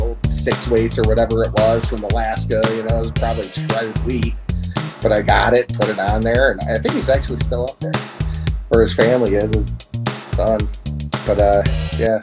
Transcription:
0.24 fingered electric bass D2, kick, closed hi-hat
0.38 closed hi-hat
0.51 snare, clap, closed hi-hat
0.65 fingered electric bass C2, closed hi-hat
0.77 fingered electric bass A#1, open hi-hat
0.91 fingered electric bass A1, closed hi-hat
1.04 fingered electric bass A#1, kick, closed hi-hat
1.18 closed hi-hat
1.30 fingered electric bass A#1, closed hi-hat
1.44 closed hi-hat
1.57 fingered electric bass A1, snare, clap, closed hi-hat
1.71 closed hi-hat
1.83 kick, closed hi-hat
1.97 closed hi-hat
2.10 kick, closed hi-hat
2.24 closed hi-hat
2.36 fingered electric bass A1, closed hi-hat
2.51 closed hi-hat
2.63 snare, clap, closed hi-hat
2.77 closed hi-hat
2.89 fingered electric bass D2, kick, closed hi-hat
3.04 closed hi-hat
3.16 fingered electric bass D#2, kick, closed hi-hat, crash
3.43 closed hi-hat
3.57 fingered electric bass D#3, closed hi-hat
3.69 snare, clap, closed hi-hat
3.84 closed hi-hat
3.96 fingered electric bass D#2, kick, closed hi-hat
4.10 closed hi-hat
4.23 kick, closed hi-hat
4.49 fingered electric bass F2, kick, closed hi-hat
4.63 closed hi-hat
4.76 fingered electric bass D#3, snare, clap, closed hi-hat
4.90 closed hi-hat
5.02 fingered electric bass A#1, closed hi-hat
5.16 fingered electric bass A1, closed hi-hat
5.29 fingered electric bass A#1, kick, closed hi-hat
5.56 closed hi-hat
5.69 fingered electric bass A#2, closed hi-hat
5.81 snare, clap, closed hi-hat
5.96 closed hi-hat
6.08 fingered electric bass A#1, kick, closed hi-hat
6.22 closed hi-hat
6.35 kick, closed hi-hat
6.61 fingered electric bass D2, closed hi-hat
6.75 closed hi-hat
6.87 snare, clap, closed hi-hat
7.02 fingered electric bass C2, closed hi-hat
7.14 fingered electric bass C2, kick, closed hi-hat
7.28 fingered electric bass D2, closed hi-hat
7.41 fingered electric bass D#2, kick, closed hi-hat
7.68 closed hi-hat
7.81 fingered electric bass D#3, closed hi-hat
7.93 snare, clap, closed hi-hat
8.08 closed hi-hat
8.20 fingered electric bass D#2, kick, closed hi-hat
8.34 closed hi-hat
8.47 kick, closed hi-hat
8.73 fingered electric bass F2, kick, closed hi-hat
8.88 closed hi-hat
9.00 fingered electric bass D#3, snare, clap, closed hi-hat
9.14 closed hi-hat
9.26 fingered electric bass A#1, closed hi-hat
9.41 fingered electric bass A1, closed hi-hat
9.53 fingered electric bass A#1, kick, closed hi-hat
9.67 closed hi-hat
9.80 closed hi-hat
9.94 fingered electric bass A#2, closed hi-hat
10.06 snare, clap, closed hi-hat
10.21 closed hi-hat
10.33 fingered electric bass A#1, kick, closed hi-hat
10.47 closed hi-hat
10.60 kick, closed hi-hat
10.74 closed hi-hat
10.86 fingered electric bass D2, closed hi-hat
11.00 closed hi-hat
11.13 snare, clap, closed hi-hat
11.27 fingered electric bass C2, closed hi-hat
11.39 fingered electric bass C2, kick, closed hi-hat
11.53 fingered electric bass D2, closed hi-hat
11.66 fingered electric bass D#2, kick, closed hi-hat, crash
11.92 fingered electric bass D#2, closed hi-hat

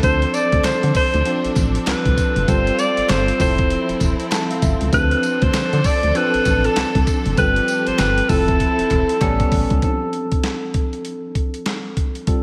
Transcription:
Already playing: string section F3 A4
0.03 fm bass D2, tine electric piano F3 C4 D4 A4, string section C4 D4, alto saxophone C5, kick, closed hi-hat, tambourine
0.22 closed hi-hat
0.34 alto saxophone D5, closed hi-hat, tambourine
0.52 fm bass D2, kick, closed hi-hat
0.64 fm bass D3, alto saxophone C5, snare, clap, closed hi-hat, tambourine
0.83 fm bass D3, closed hi-hat
0.95 alto saxophone C5, kick, open hi-hat, tambourine
1.14 fm bass D2, closed hi-hat
1.25 tine electric piano F3 C4 D4 F4, closed hi-hat
1.45 fm bass A1, closed hi-hat
1.56 fm bass A1, kick, clap, closed hi-hat, tambourine
1.75 closed hi-hat
1.87 fm bass C2, alto saxophone B4, snare, clap, closed hi-hat, tambourine
2.06 fm bass C2, kick, closed hi-hat
2.18 kick, closed hi-hat, tambourine
2.36 fm bass F#1, closed hi-hat
2.48 fm bass G1, tine electric piano G3 C4 F4 A4, string section G3 F4, alto saxophone C5, kick, closed hi-hat, tambourine
2.67 closed hi-hat
2.79 alto saxophone D5, closed hi-hat, tambourine
2.97 fm bass G1, closed hi-hat
3.09 fm bass G1, alto saxophone C5, snare, clap, closed hi-hat, tambourine
3.28 closed hi-hat
3.39 fm bass F1, tine electric piano F3 C4 E4 A4, string section F3 E4, alto saxophone C5, kick, open hi-hat, tambourine
3.58 kick, closed hi-hat
3.70 closed hi-hat
3.89 fm bass E1, closed hi-hat
4.01 fm bass E1, kick, clap, closed hi-hat, tambourine
4.20 closed hi-hat
4.31 tine electric piano A5, snare, clap, closed hi-hat, tambourine
4.33 clap
4.51 tine electric piano F5, closed hi-hat
4.62 fm bass G1, tine electric piano E5, kick, closed hi-hat, tambourine
4.81 fm bass C#2, closed hi-hat
4.92 fm bass D2, tine electric piano F3 C4 D4 G#4, string section D4 A4, alto saxophone B4, kick, closed hi-hat, tambourine
5.00 tine electric piano A4
5.11 closed hi-hat
5.23 closed hi-hat, tambourine
5.42 fm bass D2, alto saxophone C5, kick, closed hi-hat
5.54 fm bass D3, snare, clap, closed hi-hat, tambourine
5.73 fm bass D3, closed hi-hat
5.84 alto saxophone D5, kick, open hi-hat, tambourine
6.03 fm bass D2, closed hi-hat
6.15 tine electric piano F3 C4 D4 A4, alto saxophone B4, closed hi-hat
6.34 fm bass A1, closed hi-hat
6.45 fm bass A1, kick, clap, closed hi-hat, tambourine
6.64 alto saxophone A4, closed hi-hat
6.76 fm bass C2, snare, clap, closed hi-hat, tambourine
6.95 fm bass C2, kick, closed hi-hat
7.07 kick, closed hi-hat, tambourine
7.26 fm bass F#1, closed hi-hat
7.37 fm bass G1, tine electric piano G3 C4 F4 A4, string section G4, alto saxophone B4, kick, closed hi-hat, tambourine
7.56 closed hi-hat
7.68 closed hi-hat, tambourine
7.87 fm bass G1, alto saxophone C5, closed hi-hat
7.98 fm bass G1, alto saxophone B4, snare, clap, closed hi-hat, tambourine
8.18 closed hi-hat
8.29 fm bass F1, tine electric piano F3 C4 E4 A4, string section C4 E4, alto saxophone A4, kick, open hi-hat, tambourine
8.48 kick, closed hi-hat
8.60 kick, closed hi-hat
8.79 fm bass E1, closed hi-hat
8.90 fm bass E1, kick, clap, closed hi-hat
9.09 closed hi-hat
9.21 fm bass A1, tine electric piano G3 B3 C#4 A4, string section G3 B3 C#4, kick, clap, closed hi-hat
9.40 kick, closed hi-hat
9.52 fm bass A1, kick, open hi-hat
9.70 fm bass C#2, kick, closed hi-hat
9.82 tine electric piano F3 C4 D4 A4, kick, closed hi-hat
10.13 closed hi-hat
10.32 kick, closed hi-hat
10.44 snare, clap, closed hi-hat
10.74 kick, closed hi-hat
10.93 closed hi-hat
11.05 closed hi-hat
11.35 kick, closed hi-hat
11.54 closed hi-hat
11.66 snare, clap, closed hi-hat
11.97 kick, closed hi-hat
12.15 closed hi-hat
12.27 tine electric piano G3 C4 F4 A4, kick, closed hi-hat

